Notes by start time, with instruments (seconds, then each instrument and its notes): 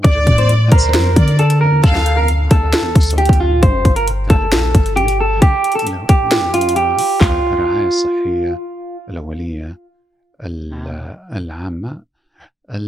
0.04 808-style bass D2, clean electric guitar D5, violin section D5, kick, closed hi-hat
0.27 808-style bass A2, kick, closed hi-hat
0.38 clean electric guitar C5, closed hi-hat
0.49 closed hi-hat
0.72 808-style bass D2, clean electric guitar A#4, violin section C5, kick, closed hi-hat
0.94 808-style bass F2, snare, closed hi-hat
1.16 808-style bass D3, violin section D5, kick, closed hi-hat
1.28 closed hi-hat
1.39 clean electric guitar A4, closed hi-hat
1.50 closed hi-hat
1.61 clean electric guitar A#4
1.84 808-style bass D2, clean electric guitar A4, violin section F5, kick, closed hi-hat
1.95 snare
2.06 closed hi-hat
2.17 clean electric guitar A#4
2.28 closed hi-hat
2.51 808-style bass D2, clean electric guitar A4, kick, closed hi-hat
2.73 snare, closed hi-hat
2.95 808-style bass D2, kick, closed hi-hat
3.03 closed hi-hat
3.11 closed hi-hat
3.18 clean electric guitar G4, closed hi-hat
3.25 808-style bass D2, kick, closed hi-hat
3.33 closed hi-hat
3.40 clean electric guitar F4
3.63 808-style bass G1, clean electric guitar C5, kick, closed hi-hat
3.85 808-style bass G1, kick, closed hi-hat
3.96 clean electric guitar A#4, closed hi-hat
4.08 closed hi-hat
4.30 808-style bass G1, clean electric guitar A4, kick, closed hi-hat
4.52 808-style bass A#1, snare, closed hi-hat
4.75 808-style bass G1, kick, closed hi-hat
4.86 closed hi-hat
4.96 clean electric guitar G4, closed hi-hat
5.08 closed hi-hat
5.20 clean electric guitar A4
5.42 clean electric guitar G4, kick, closed hi-hat
5.64 closed hi-hat
5.72 clean electric guitar A4, closed hi-hat
5.79 closed hi-hat
5.87 closed hi-hat
6.09 clean electric guitar G4, kick, closed hi-hat
6.31 snare, closed hi-hat
6.54 clean electric guitar F4, closed hi-hat
6.61 closed hi-hat
6.69 closed hi-hat
6.76 clean electric guitar G4, closed hi-hat
6.99 open hi-hat
7.21 clean electric guitar F4, kick, clap, floor tom